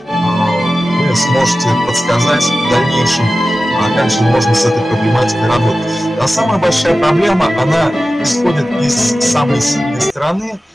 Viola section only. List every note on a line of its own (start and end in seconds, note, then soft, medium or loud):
0.08 0.34 A3 soft
0.08 0.34 D4 soft
0.35 0.60 A3 soft
0.35 0.60 D4 soft
0.61 0.87 A3 soft
0.61 0.87 D4 soft
0.88 1.13 A3 soft
0.88 1.12 D4 soft
1.14 1.39 A3 soft
1.14 1.39 D4 soft
1.40 1.65 A3 soft
1.40 1.64 D4 soft
1.65 1.90 B3 soft
1.65 1.91 D4 soft
1.92 2.16 B3 soft
1.92 2.16 D4 soft
2.17 2.42 B3 soft
2.17 2.42 D4 soft
2.43 2.67 B3 soft
2.43 2.68 D4 soft
2.68 2.93 B3 soft
2.68 2.93 E4 soft
2.94 3.20 B3 soft
2.94 3.19 E4 soft
3.20 3.68 A3 soft
3.20 3.68 E4 medium
3.72 4.23 A3 medium
3.72 4.23 E4 medium
4.24 4.76 E3 medium
4.24 4.76 E4 medium
4.77 5.29 E3 soft
4.77 5.29 E4 soft
5.30 6.15 E3 soft
5.30 6.15 E4 soft
6.37 6.45 A3 soft
6.63 6.71 A3 soft
6.89 6.97 A3 soft
7.15 7.23 A3 soft
7.41 7.49 A3 soft
7.67 7.75 A3 soft
7.93 8.01 G#3 soft
8.18 8.26 G#3 soft
8.45 8.53 G#3 soft
8.71 8.79 G#3 soft
8.97 9.05 A3 soft
9.23 9.31 A3 soft
9.49 9.57 A3 soft
9.75 9.83 A3 soft
10.01 10.09 A3 soft